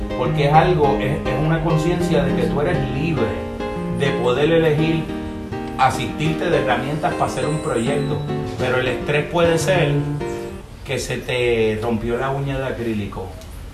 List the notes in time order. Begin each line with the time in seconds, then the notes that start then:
Already playing: G#3
0.10 D#4 G4 C5
0.26 D#3
0.54 D#4 G4 C5
0.83 G#3 D#4 G4 C5
1.25 D#4 G4 C5
1.42 D#3
1.69 D#4 G4 C5
2.00 F3 G#3 D#4 G4
2.29 G#3 D#4 G4
2.58 C3
2.74 G#3 D#4 G4
3.17 A#3 D4 G#4 C5
3.60 D4 G#4 C5
3.76 F3
4.05 D4 G#4 C5
4.35 C3 A#3 D#4 G4
4.78 A#3 D#4 G4
4.94 G3
5.08 A#3 D#4 G4
5.52 C3 A#3 D#4 G4
5.94 A#3 D#4 G4
6.09 G3
6.25 A#3 D#4 G4
6.52 D#4 G4 C5
6.69 A3
7.11 D#4 G4 C5
7.27 A3
7.42 D#4 G4 C5
7.86 D3 A3 C4 F#4
8.28 A3 C4 F#4
8.44 A2
8.59 A3 C4 F#4
8.86 D4 F4 A#4
9.01 G3
9.44 D4 F4 A#4
9.61 D3
9.75 D4 F4 A#4
10.20 G3 D4 F4 A#4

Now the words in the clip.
porque es algo, es, es una conciencia de que tú eres libre de poder elegir asistirte de herramientas para hacer un proyecto, pero el estrés puede ser que se te rompió la uña de acrílico